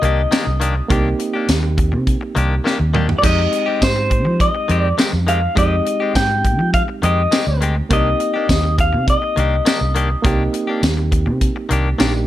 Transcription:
Already playing: reed electric piano A#3 C4 D#4 G4, clean electric guitar D#5
0.02 fingered electric bass C2, clean electric guitar D#3 A#3 D4 G4, closed hi-hat
0.31 clean electric guitar D#3 A#3 D4 G4, snare, closed hi-hat, tambourine
0.46 fingered electric bass C2, muted clean electric guitar stroke
0.60 clean electric guitar D#3 A#3 D4 G4, closed hi-hat
0.76 muted clean electric guitar stroke
0.88 fingered electric bass C2, clean electric guitar D#3 A#3 D4 G4, reed electric piano A#3 C4 D#4 G4, kick, closed hi-hat
1.19 muted clean electric guitar stroke, closed hi-hat
1.34 clean electric guitar A#3 D4 G4
1.48 fingered electric bass D#2, muted clean electric guitar stroke, snare, closed hi-hat, tambourine
1.63 muted clean electric guitar stroke
1.78 muted clean electric guitar stroke, kick, closed hi-hat
1.92 fingered electric bass C3, muted clean electric guitar stroke
2.07 kick, closed hi-hat
2.21 muted clean electric guitar stroke
2.35 fingered electric bass C2, clean electric guitar D#3 A#3 D4 G4, closed hi-hat
2.64 clean electric guitar D#3 A#3 D4 G4, snare
2.79 fingered electric bass D#2, muted clean electric guitar stroke
2.94 clean electric guitar D#3 A#3 D4 G4, mid tom
3.08 muted clean electric guitar stroke, floor tom
3.18 clean electric guitar D#3 D5, reed electric piano G#3
3.23 fingered electric bass F2, clean electric guitar G#3 C4 G4 D#5, reed electric piano C4 D#4 G4, kick, closed hi-hat, crash
3.52 muted clean electric guitar stroke, closed hi-hat
3.66 clean electric guitar G#3 C4 G4
3.81 fingered electric bass G#2, clean electric guitar C5, muted clean electric guitar stroke, kick, snare, closed hi-hat, tambourine
3.96 muted clean electric guitar stroke
4.10 muted clean electric guitar stroke, kick, closed hi-hat
4.25 fingered electric bass F3, muted clean electric guitar stroke
4.40 clean electric guitar D#5, kick, closed hi-hat
4.55 muted clean electric guitar stroke
4.68 fingered electric bass F2, clean electric guitar D#3 G#3 C4 G4, closed hi-hat
4.80 clean electric guitar D5
4.98 clean electric guitar D#3 G#3 C4 G4, snare, closed hi-hat, tambourine
5.12 fingered electric bass F2, muted clean electric guitar stroke
5.27 clean electric guitar D#3 G#3 C4 G4 F5, closed hi-hat
5.41 muted clean electric guitar stroke
5.55 fingered electric bass F2, clean electric guitar D#3 G#3 C4 G4 D#5, reed electric piano G#3 C4 D#4 G4, kick, closed hi-hat
5.85 muted clean electric guitar stroke, closed hi-hat
6.00 clean electric guitar G#3 C4 G4
6.15 fingered electric bass G#2, clean electric guitar G5, muted clean electric guitar stroke, kick, snare, closed hi-hat, tambourine
6.30 muted clean electric guitar stroke
6.45 muted clean electric guitar stroke, kick, closed hi-hat
6.59 fingered electric bass F3, muted clean electric guitar stroke
6.74 clean electric guitar F5, kick, closed hi-hat
6.88 muted clean electric guitar stroke
7.02 fingered electric bass F2, clean electric guitar D#3 G#3 C4 G4 D#5, closed hi-hat
7.32 clean electric guitar D#3 G#3 C4 G4, snare, closed hi-hat, tambourine
7.47 fingered electric bass D2, muted clean electric guitar stroke
7.61 clean electric guitar D#3 G#3 C4 G4, closed hi-hat
7.76 muted clean electric guitar stroke
7.89 fingered electric bass C2, clean electric guitar D#3 A#3 D4 G4, reed electric piano A#3 C4 D#4 G4, kick, closed hi-hat
7.93 clean electric guitar D#5
8.20 muted clean electric guitar stroke, closed hi-hat
8.34 clean electric guitar A#3 D4 G4
8.49 fingered electric bass D#2, muted clean electric guitar stroke, kick, snare, closed hi-hat, tambourine
8.63 muted clean electric guitar stroke
8.78 clean electric guitar F5, muted clean electric guitar stroke, kick, closed hi-hat
8.93 fingered electric bass C3, muted clean electric guitar stroke
9.08 clean electric guitar D#5, kick, closed hi-hat
9.22 muted clean electric guitar stroke
9.36 fingered electric bass C2, clean electric guitar D#3 A#3 D4 G4, closed hi-hat
9.65 clean electric guitar D#3 A#3 D4 G4, snare, closed hi-hat, tambourine
9.81 fingered electric bass C2
9.95 clean electric guitar D#3 A#3 D4 G4, closed hi-hat
10.10 muted clean electric guitar stroke
10.23 fingered electric bass C2, clean electric guitar D#3 A#3 D4 G4, reed electric piano A#3 C4 D#4 G4, kick, closed hi-hat
10.53 muted clean electric guitar stroke, closed hi-hat
10.67 clean electric guitar A#3 D4 G4
10.82 fingered electric bass D#2, muted clean electric guitar stroke, snare, closed hi-hat, tambourine
10.97 muted clean electric guitar stroke
11.12 muted clean electric guitar stroke, kick, closed hi-hat
11.26 fingered electric bass C3, muted clean electric guitar stroke
11.41 kick, closed hi-hat
11.56 muted clean electric guitar stroke
11.69 fingered electric bass C2, clean electric guitar D#3 A#3 D4 G4, closed hi-hat
11.98 fingered electric bass A#1, clean electric guitar D#3 A#3 D4 G4, reed electric piano A#3 D4 D#4 G4, snare, closed hi-hat, tambourine
12.14 muted clean electric guitar stroke

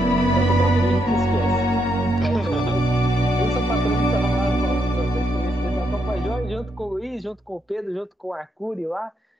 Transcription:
Already playing: double bass section F#1, cello section F#2, viola section B3, violin section E4 D5 B5
0.43 violin section D4
1.06 double bass section F#1, cello section F#2, viola section A#3, violin section F#4 C#5 A#5
2.44 double bass section B1, cello section B2, viola section D4, violin section F#4 D5 D6

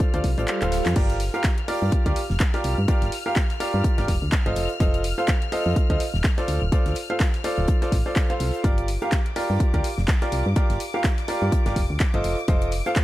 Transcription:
Already playing: grand piano F4 A4 C5 D5, string section F6
0.00 kick, closed hi-hat, swell
0.14 fm bass D2, grand piano F4 A4 C5 D5, closed hi-hat
0.24 fm bass C2, kick, closed hi-hat, open hi-hat
0.38 fm bass A1, grand piano F4 A4 C5 D5, closed hi-hat
0.48 clap, closed hi-hat
0.62 fm bass D1, grand piano F4 A4 C5 F5, clap, closed hi-hat
0.72 snare, closed hi-hat, open hi-hat
0.85 fm bass F2, snare, clap, closed hi-hat
0.96 fm bass G1, grand piano F4 G4 A#4 D5, string section F6, kick, closed hi-hat, crash
1.10 closed hi-hat
1.20 closed hi-hat, open hi-hat
1.34 grand piano F4 G4 A#4 F5, closed hi-hat
1.44 kick, snare, clap, closed hi-hat
1.58 closed hi-hat
1.68 grand piano F4 G4 A#4 D5, open hi-hat
1.82 fm bass G2
1.92 kick, closed hi-hat
2.06 fm bass D2, grand piano F4 G4 A#4 D5, kick, closed hi-hat
2.16 closed hi-hat, open hi-hat
2.30 fm bass F1, snare
2.40 kick, snare, clap, closed hi-hat
2.54 grand piano F4 G4 A#4 D5, snare, closed hi-hat
2.64 fm bass C2, closed hi-hat, open hi-hat
2.78 fm bass G2
2.88 grand piano F4 G4 A#4 D5, kick, closed hi-hat
3.02 fm bass G1, snare, closed hi-hat
3.12 closed hi-hat, open hi-hat
3.26 grand piano F4 G4 A#4 F5
3.36 kick, snare, clap, closed hi-hat
3.50 snare, closed hi-hat
3.60 grand piano F4 G4 A#4 D5, snare, closed hi-hat, open hi-hat
3.74 fm bass G2
3.84 kick, closed hi-hat
3.98 fm bass G1, grand piano F4 G4 A#4 D5, snare, closed hi-hat
4.08 fm bass F1, kick, snare, closed hi-hat, open hi-hat
4.22 fm bass D2
4.32 kick, snare, clap, closed hi-hat
4.46 fm bass G1, grand piano F4 A4 C5 D#5, closed hi-hat
4.56 fm bass F1, closed hi-hat, open hi-hat
4.69 closed hi-hat
4.80 fm bass F1, grand piano F4 A4 C5 D#5, kick, closed hi-hat
4.94 closed hi-hat
5.04 closed hi-hat, open hi-hat
5.18 grand piano F4 A4 C5 F5, closed hi-hat
5.28 kick, snare, clap, closed hi-hat
5.42 closed hi-hat
5.52 grand piano F4 A4 C5 D#5, open hi-hat
5.66 fm bass F2
5.76 kick, closed hi-hat
5.90 fm bass D2, grand piano F4 A4 C5 D#5, kick, closed hi-hat
6.00 closed hi-hat, open hi-hat
6.14 fm bass D#1, snare
6.24 kick, snare, clap, closed hi-hat
6.37 grand piano F4 A4 C5 D5, snare, closed hi-hat
6.48 fm bass D2, closed hi-hat, open hi-hat
6.62 fm bass D1
6.72 grand piano F4 A4 C5 D5, kick, closed hi-hat
6.86 fm bass D2, snare, closed hi-hat
6.95 closed hi-hat, open hi-hat
7.10 grand piano F4 A4 C5 F5, closed hi-hat
7.20 kick, snare, clap, closed hi-hat
7.34 snare, closed hi-hat
7.44 grand piano F4 A4 C5 D5, snare, closed hi-hat, open hi-hat
7.58 fm bass D1
7.68 kick, closed hi-hat
7.82 grand piano F4 A4 C5 D5, snare, closed hi-hat
7.92 fm bass A1, kick, snare, closed hi-hat, open hi-hat
8.06 grand piano F4 A4 C5 D5
8.16 kick, snare, clap, closed hi-hat
8.30 grand piano F4 A4 C5 F5, closed hi-hat
8.40 fm bass C2, closed hi-hat, open hi-hat
8.54 closed hi-hat
8.64 fm bass G1, grand piano F4 G4 A#4 D5, string section D6, kick, closed hi-hat
8.78 closed hi-hat
8.88 closed hi-hat, open hi-hat
9.02 grand piano F4 G4 A#4 F5, closed hi-hat
9.11 kick, snare, clap, closed hi-hat
9.26 closed hi-hat
9.36 grand piano F4 G4 A#4 D5, open hi-hat
9.50 fm bass G2
9.60 kick, closed hi-hat
9.74 fm bass D2, grand piano F4 G4 A#4 D5, kick, closed hi-hat
9.84 closed hi-hat, open hi-hat
9.98 fm bass F1, snare
10.08 kick, snare, clap, closed hi-hat
10.21 grand piano F4 G4 A#4 D5, snare, closed hi-hat
10.32 fm bass C2, closed hi-hat, open hi-hat
10.46 fm bass G2
10.56 grand piano F4 G4 A#4 D5, kick, closed hi-hat
10.70 fm bass G1, snare, closed hi-hat
10.80 closed hi-hat, open hi-hat
10.94 grand piano F4 G4 A#4 F5
11.04 kick, snare, clap, closed hi-hat
11.18 snare, closed hi-hat
11.28 grand piano F4 G4 A#4 D5, snare, closed hi-hat, open hi-hat
11.42 fm bass G2
11.52 kick, closed hi-hat
11.66 fm bass G1, grand piano F4 G4 A#4 D5, snare, closed hi-hat
11.76 fm bass F1, kick, snare, closed hi-hat, open hi-hat
11.90 fm bass D2
12.00 kick, snare, clap, closed hi-hat
12.14 fm bass G1, grand piano F4 A4 C5 D#5, closed hi-hat
12.24 fm bass F1, closed hi-hat, open hi-hat
12.39 closed hi-hat
12.48 fm bass F1, grand piano F4 A4 C5 D#5, kick, closed hi-hat
12.61 closed hi-hat
12.72 closed hi-hat, open hi-hat
12.86 grand piano F4 A4 C5 F5, closed hi-hat
12.96 kick, snare, clap, closed hi-hat

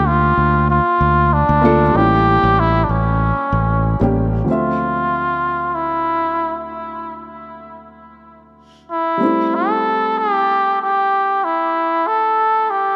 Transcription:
Already playing: fingered electric bass D2, grand piano A#3 D4 F4 A4
0.07 muted trumpet F4
0.37 fingered electric bass D2
0.70 muted trumpet F4
1.01 fingered electric bass D2
1.33 muted trumpet D4
1.49 fingered electric bass D2
1.61 grand piano A#3 D4 F4 A4
1.91 fingered electric bass A1, grand piano G3 A#3
1.96 grand piano C#4 E4, muted trumpet G4
2.43 fingered electric bass A1
2.60 muted trumpet E4
2.84 muted trumpet D4
2.89 fingered electric bass A1, muted trumpet C#4
3.52 fingered electric bass A1
4.00 fingered electric bass A1, grand piano G3 A#3 C#4 G4
4.44 grand piano D2 F3 A3
4.49 grand piano C4 E5, muted trumpet F4
5.75 muted trumpet E4
8.91 muted trumpet E4
9.18 grand piano G3 A3
9.22 grand piano C4 E4
9.55 muted trumpet A4
10.18 muted trumpet G4
10.82 muted trumpet G4
11.44 muted trumpet E4
12.07 muted trumpet A4
12.70 muted trumpet G4

